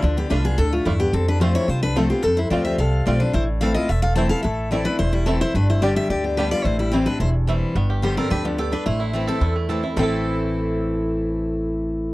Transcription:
<<
  \new Staff \with { instrumentName = "Steel-string acoustic guitar" } { \time 4/4 \key a \minor \tempo 4 = 218 d'8 g'8 b'8 gis'8 a'8 f'8 e'8 g'8 | a'8 b'8 c''8 cis''8 c''8 b'8 a'8 g'8 | a'8 c''8 d''8 e''8 f''4 d''8 b'8 | c''8 r8 f''8 dis''8 e''8 f''8 a''8 f''8 |
e''4 d''8 b'8 c''8 e'8 a'8 c''8 | b'8 c''8 d''8 e''8 d''8 g'8 b'8 d''8 | c''8 e'8 g'8 b'8 c''8 r4. | r4 c''8 bes'8 b'8 d'8 g'8 b'8 |
c''4. a'4 r4. | a'1~ | a'1 | }
  \new Staff \with { instrumentName = "Five-string banjo" } { \time 4/4 \key a \minor r4 <a d' f'>8 r4. <a d' f'>8 r8 | r4 <a f'>8 r4. <a f'>8 r8 | r4 <a f'>8 r4. <a f'>8 r8 | r4 <a e'>8 r4. <a e'>8 r8 |
r4 <a e'>8 r4. <a e'>8 r8 | r4 <b d' g'>8 r4. <b d' g'>8 r8 | r4 <a e'>8 r4. <a e'>8 r8 | b8 g'8 b8 a'8 g'8 b8 a'8 d'8 |
a8 e'8 a8 a'8 e'8 a8 a'8 e'8 | <a c' e' a'>1~ | <a c' e' a'>1 | }
  \new Staff \with { instrumentName = "Resonator guitar played with a steel bar" } { \time 4/4 \key a \minor f8 b8 d'8 b8 d'8 a8 a8 b8 | c'8 d'8 f'8 e'8 f'8 d'8 c'8 b8 | c'8 e'8 f'8 g'8 a'4 f'8 d'8 | e'8 r8 a'8 f'8 a'8 a'8 c''8 a'8 |
a'4 a'8 d'8 e'8 g8 c'8 e'8 | d'8 e'8 g'8 g'8 g'8 b8 d'8 f'8 | e'8 g8 c'8 d'8 e'8 r4. | r4 g'8 c'8 d'8 f8 b8 d'8 |
e'4. c'4 r4. | c'1~ | c'1 | }
  \new Staff \with { instrumentName = "Steel-string acoustic guitar" } { \time 4/4 \key a \minor << { r4 <d a d' f'>8 <d' f'>8 r2 | r4 <f a c' f'>4 r4 <f a c' f'>8 <c' f'>8 | r4 <f a c' f'>4 r4 <f a c' f'>8 <c' f'>8 | r4 <e a c' e'>8 <c' e'>8 r4 <e a c' e'>8 <c' e'>8 |
r4 <e a c' e'>8 <c' e'>8 r4 <e a c' e'>8 <c' e'>8 | r4 <d g b g'>4 r4 <d g b g'>4 | r4 <e g c' e'>8 <c' e'>8 r4 <e g c' e'>4 | r4 <d g b g'>4 r2 |
r4 <e a c' e'>4 r4 <e a c' e'>8 <c' e'>8 | <a, e a c' e'>1~ | <a, e a c' e'>1 | } \\ { d2 a,4 g,4 | f,2 c2 | f,2 c2 | a,2 e,2 |
a,2 e,2 | g,2 d2 | a,2 e,2 | g,2 f,4 g,4 |
a,2 e,2 | r1 | r1 | } >> }
  \new Staff \with { instrumentName = "Upright bass" } { \clef bass \time 4/4 \key a \minor d,4 c,4 d,4 e,4 | f,2 c,2 | f,4 d,4 c,4 b,,4 | a,,2 e,,2 |
a,,2 e,,2 | g,,2 d,2 | a,,2 e,,2 | g,,2 d,2 |
a,,2 e,2 | a,,1~ | a,,1 | }
>>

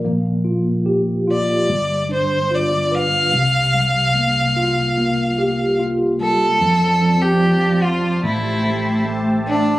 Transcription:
<<
  \new Staff \with { instrumentName = "Analog synth pad" } { \time 4/4 \key f \major \tempo 4 = 73 << { r1 | r1 | <c'' a''>1 | } \\ { r1 | r1 | <f' d''>2 <g' e''>2 | } >> }
  \new Staff \with { instrumentName = "Violin" } { \time 4/4 \key f \major r4. d''4 c''8 d''8 f''8~ | f''2. r8 a'8~ | a'8. g'8. f'8 e'4 r8 d'8 | }
  \new Staff \with { instrumentName = "Tine electric piano" } { \time 4/4 \key f \major bes8 f'8 g'8 f'8 g8 d'8 f'8 b'8 | c8 g8 bes8 f'8 bes8 g'8 f'8 g8 | f8 c'8 f4 a8 a8 a4 | }
  \new Staff \with { instrumentName = "Fretless electric bass" } { \clef bass \time 4/4 \key f \major bes,,2 g,,2 | c,1 | f,2 a,,2 | }
>>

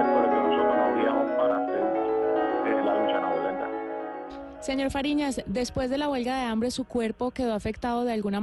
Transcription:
<<
  \new Staff \with { instrumentName = "Vibraphone" } { \time 3/4 \key a \lydian \tempo 4 = 110 cis''16 fis''16 e''16 gis'16 dis''16 fis''16 b'16 cis''16 e''16 dis''16 b'16 fis''16 | cis''16 fis''16 e''16 a'16 dis''16 fis''16 b'16 cis''16 e''16 dis''16 b'16 fis''16 | cis''16 fis''16 e''16 a'16 dis''16 fis''16 b'16 cis''16 e''16 dis''16 b'16 fis''16 | b'16 fis''16 dis''16 gis'16 cis''16 fis''16 a'16 b'16 dis''16 cis''16 a'16 fis''16 |
b'16 fis''16 dis''16 gis'16 cis''16 fis''16 a'16 b'16 dis''16 cis''16 a'16 fis''16 | }
  \new Staff \with { instrumentName = "Grand piano" } { \time 3/4 \key a \lydian fis'16 e'16 gis'16 e'16 b'16 dis'16 fis'16 cis'16 e'16 b'16 cis'16 r16 | fis'16 e'16 a'16 e'16 b'16 dis'16 fis'16 cis'16 r16 b'16 cis'16 r16 | fis'16 e'16 a'16 e'16 b'16 dis'16 fis'16 cis'16 r16 b'16 cis'16 r16 | r16 fis'16 a'16 fis'16 b'16 dis'16 gis'16 cis'16 r16 b'16 cis'16 r16 |
r16 fis'16 a'16 fis'16 b'16 dis'16 gis'16 cis'16 r16 b'16 cis'16 r16 | }
  \new Staff \with { instrumentName = "Soprano saxophone" } { \time 3/4 \key a \lydian cis'2~ cis'8. r16 | cis'2.~ | cis'2~ cis'8. r16 | dis'2.~ |
dis'2~ dis'8. r16 | }
  \new Staff \with { instrumentName = "Bass clarinet" } { \clef bass \time 3/4 \key a \lydian e,2. | a,2.~ | a,2. | b,2.~ |
b,2. | }
>>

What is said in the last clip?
es por el que nosotros nos guiamos para hacer eh, la lucha no violenta. Señor Fariñas, después de la huelga de hambre, ¿su cuerpo quedó afectado de alguna